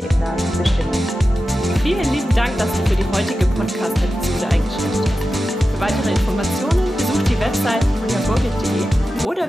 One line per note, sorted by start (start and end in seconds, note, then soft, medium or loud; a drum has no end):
0.10 0.20 F2 medium
0.10 1.45 G3 loud
0.10 1.45 A3 medium
0.10 1.45 C4 medium
0.10 1.45 F4 medium
0.10 1.46 A4 loud
0.10 kick loud
0.10 closed hi-hat medium
0.10 cabasa soft
0.26 closed hi-hat soft
0.38 0.48 F2 medium
0.38 open hi-hat loud
0.38 cabasa medium
0.53 0.61 F2 medium
0.53 closed hi-hat soft
0.53 cabasa soft
0.65 0.85 F1 medium
0.65 kick loud
0.65 snare loud
0.65 closed hi-hat medium
0.65 cabasa soft
0.81 cross-stick medium
0.81 closed hi-hat soft
0.93 1.03 F2 medium
0.93 open hi-hat loud
0.93 cabasa medium
1.09 cross-stick medium
1.09 closed hi-hat soft
1.09 cabasa soft
1.20 1.40 F1 loud
1.20 kick loud
1.20 closed hi-hat loud
1.20 cabasa soft
1.36 closed hi-hat soft
1.47 1.58 C2 loud
1.47 2.27 G3 medium
1.47 2.28 A3 medium
1.47 2.28 C4 medium
1.47 2.28 F4 medium
1.47 2.28 A4 loud
1.47 open hi-hat loud
1.47 cabasa medium
1.63 1.71 F2 medium
1.63 open hi-hat medium
1.63 cabasa soft
1.76 kick loud
1.76 snare loud
1.76 closed hi-hat medium
1.76 cabasa soft
1.91 closed hi-hat soft
2.03 2.13 C2 medium
2.03 open hi-hat loud
2.03 cabasa medium
2.19 closed hi-hat soft
2.19 cabasa soft
2.30 3.65 G3 loud
2.30 3.65 A3 medium
2.30 3.65 C4 medium
2.30 3.66 F4 medium
2.30 3.66 A4 loud
2.30 kick loud
2.30 closed hi-hat medium
2.30 cabasa soft
2.46 open hi-hat medium
2.58 2.68 F2 medium
2.58 open hi-hat loud
2.58 cabasa medium
2.73 2.81 F2 medium
2.73 snare soft
2.73 closed hi-hat soft
2.73 cabasa soft
2.86 3.05 F1 medium
2.86 kick loud
2.86 snare loud
2.86 closed hi-hat medium
2.86 cabasa soft
3.01 cross-stick medium
3.01 closed hi-hat soft
3.13 3.23 F2 loud
3.13 open hi-hat loud
3.13 cabasa medium
3.29 cross-stick medium
3.29 closed hi-hat soft
3.29 cabasa soft
3.41 3.51 F2 medium
3.41 kick loud
3.41 closed hi-hat medium
3.41 cabasa soft
3.56 3.64 A2 medium
3.56 closed hi-hat soft
3.67 4.48 G3 medium
3.67 4.48 A3 medium
3.67 4.48 C4 medium
3.67 4.48 F4 medium
3.67 4.49 A4 medium
3.67 open hi-hat loud
3.67 cabasa medium
3.83 closed hi-hat soft
3.83 cabasa soft
3.96 kick loud
3.96 snare loud
3.96 closed hi-hat medium
3.96 cabasa soft
4.11 closed hi-hat soft
4.23 4.33 F1 loud
4.23 open hi-hat loud
4.23 cabasa medium
4.39 closed hi-hat soft
4.39 cabasa soft
4.50 4.61 G2 medium
4.50 5.85 G3 loud
4.50 5.85 A3 loud
4.50 5.86 B3 loud
4.50 5.86 D4 medium
4.50 5.86 A4 loud
4.50 kick loud
4.50 closed hi-hat medium
4.50 ride medium
4.50 cabasa soft
4.66 closed hi-hat soft
4.78 4.88 G2 medium
4.78 open hi-hat loud
4.78 cabasa medium
4.94 5.02 G2 medium
4.94 closed hi-hat soft
4.94 cabasa soft
5.06 5.25 G1 medium
5.06 kick loud
5.06 snare loud
5.06 closed hi-hat medium
5.06 ride medium
5.06 cabasa soft
5.21 cross-stick medium
5.21 closed hi-hat soft
5.34 5.44 G2 loud
5.34 open hi-hat loud
5.34 cabasa medium
5.49 cross-stick medium
5.49 closed hi-hat soft
5.49 cabasa soft
5.61 5.80 G1 loud
5.61 kick loud
5.61 closed hi-hat loud
5.61 ride medium
5.61 cabasa soft
5.76 closed hi-hat soft
5.88 5.98 D2 loud
5.88 6.68 G3 medium
5.88 6.68 A3 medium
5.88 6.68 B3 medium
5.88 6.69 D4 medium
5.88 6.69 A4 loud
5.88 open hi-hat loud
5.88 cabasa medium
6.04 6.12 G2 medium
6.04 open hi-hat medium
6.04 cabasa soft
6.16 kick loud
6.16 snare loud
6.16 closed hi-hat medium
6.16 ride medium
6.16 cabasa soft
6.31 closed hi-hat soft
6.43 6.53 F2 medium
6.43 open hi-hat loud
6.43 cabasa medium
6.59 closed hi-hat soft
6.59 cabasa soft
6.70 8.05 G3 loud
6.70 8.06 A3 medium
6.70 8.06 B3 medium
6.70 8.06 D4 medium
6.70 8.06 A4 loud
6.70 kick loud
6.70 closed hi-hat medium
6.70 ride medium
6.70 cabasa soft
6.86 open hi-hat medium
6.98 7.09 G2 medium
6.98 open hi-hat loud
6.98 cabasa medium
7.14 7.22 G2 medium
7.14 snare soft
7.14 closed hi-hat soft
7.14 cabasa medium
7.26 7.45 G1 medium
7.26 kick loud
7.26 snare loud
7.26 closed hi-hat medium
7.26 ride medium
7.26 cabasa soft
7.41 cross-stick medium
7.41 closed hi-hat soft
7.54 7.64 G2 medium
7.54 open hi-hat loud
7.54 cabasa medium
7.69 cross-stick medium
7.69 closed hi-hat soft
7.69 cabasa soft
7.81 7.91 G2 loud
7.81 kick loud
7.81 closed hi-hat loud
7.81 ride medium
7.81 cabasa soft
7.96 closed hi-hat soft
8.08 8.19 B2 loud
8.08 8.88 G3 medium
8.08 8.88 A3 medium
8.08 8.88 B3 medium
8.08 8.89 D4 medium
8.08 8.89 A4 loud
8.08 open hi-hat loud
8.08 cabasa medium
8.24 8.57 G1 loud
8.24 closed hi-hat soft
8.24 cabasa soft
8.36 kick loud
8.36 snare loud
8.36 closed hi-hat medium
8.36 ride medium
8.36 cabasa soft
8.52 closed hi-hat soft
8.64 8.83 G2 medium
8.64 open hi-hat loud
8.64 cabasa medium
8.79 closed hi-hat soft
8.79 cabasa soft
8.91 9.01 D#2 medium
8.91 9.25 A#3 loud
8.91 9.25 D#4 medium
8.91 9.25 G4 loud
8.91 kick loud
8.91 closed hi-hat medium
8.91 ride medium
8.91 cabasa soft
9.07 closed hi-hat soft
9.19 9.25 D#2 medium
9.19 open hi-hat loud
9.19 cabasa medium